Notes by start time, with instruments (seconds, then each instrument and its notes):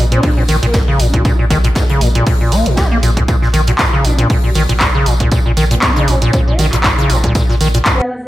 Already playing: sub bass A#1
0.12 acid bass A#2, closed hi-hat
0.23 acid bass A#2, kick, closed hi-hat, open hi-hat
0.37 acid bass A#2
0.48 sub bass A#1, acid bass D#3, open hi-hat, tambourine
0.63 sub bass A#1, acid bass A#2, closed hi-hat
0.74 acid bass G#2, kick, snare, closed hi-hat, tambourine
0.88 acid bass C#3
0.99 sub bass A#1, acid bass A#2, open hi-hat, tambourine
1.14 acid bass A#2, kick, closed hi-hat
1.25 acid bass A#2, kick, closed hi-hat, tambourine
1.39 acid bass A#2
1.50 sub bass A#1, acid bass D#3, kick, open hi-hat, tambourine
1.64 acid bass A#2, closed hi-hat
1.75 acid bass G#2, kick, snare, closed hi-hat, tambourine
1.89 acid bass C#3, closed hi-hat
2.01 sub bass A#1, acid bass A#2, open hi-hat, tambourine
2.15 acid bass A#2, closed hi-hat
2.27 kick, closed hi-hat, open hi-hat
2.41 acid bass A#2
2.52 sub bass A#1, acid bass A#3, open hi-hat, tambourine
2.66 sub bass A#1, acid bass A#2, closed hi-hat
2.77 acid bass A#2, kick, snare, closed hi-hat, tambourine
2.91 acid bass A#3
3.03 sub bass A#1, acid bass A#2, open hi-hat, tambourine
3.17 acid bass A#2, kick, closed hi-hat
3.28 acid bass A#2, kick, closed hi-hat, tambourine
3.42 acid bass A#2, snare
3.53 sub bass A#1, acid bass D#3, open hi-hat, tambourine
3.67 acid bass A#2, closed hi-hat
3.79 acid bass G#2, kick, snare, clap, closed hi-hat, tambourine
3.93 acid bass C#3
4.04 sub bass A#1, acid bass A#2, open hi-hat, tambourine
4.18 acid bass A#2, closed hi-hat
4.30 kick, closed hi-hat, open hi-hat
4.44 acid bass A#2
4.54 sub bass A#1, acid bass D#3, open hi-hat, tambourine
4.69 sub bass A#1, acid bass A#2, closed hi-hat
4.80 acid bass G#2, kick, snare, clap, closed hi-hat, tambourine
4.95 acid bass C#3
5.06 sub bass A#1, acid bass A#2, open hi-hat, tambourine
5.20 acid bass A#2, kick, closed hi-hat
5.32 acid bass A#2, kick, closed hi-hat, tambourine
5.46 acid bass A#2
5.57 sub bass A#1, acid bass D#3, open hi-hat, tambourine
5.71 acid bass A#2, closed hi-hat
5.82 acid bass G#2, kick, snare, clap, closed hi-hat, tambourine
5.96 acid bass C#3, closed hi-hat
6.08 sub bass A#1, acid bass A#2, open hi-hat, tambourine
6.22 acid bass A#2, closed hi-hat
6.33 kick, closed hi-hat, tambourine
6.47 acid bass A#2
6.59 sub bass A#1, acid bass D#3, open hi-hat, tambourine
6.72 sub bass A#1, acid bass A#2, clap, closed hi-hat
6.84 acid bass G#2, kick, snare, clap, closed hi-hat, tambourine
6.98 acid bass C#3, closed hi-hat
7.10 sub bass A#1, acid bass A#2, open hi-hat, tambourine
7.24 acid bass A#2, kick, closed hi-hat
7.35 acid bass A#2, kick, closed hi-hat, tambourine
7.49 acid bass A#2, snare
7.61 sub bass A#1, acid bass D#3, open hi-hat, tambourine
7.74 acid bass A#2, closed hi-hat
7.86 acid bass G#2, kick, snare, clap, closed hi-hat, tambourine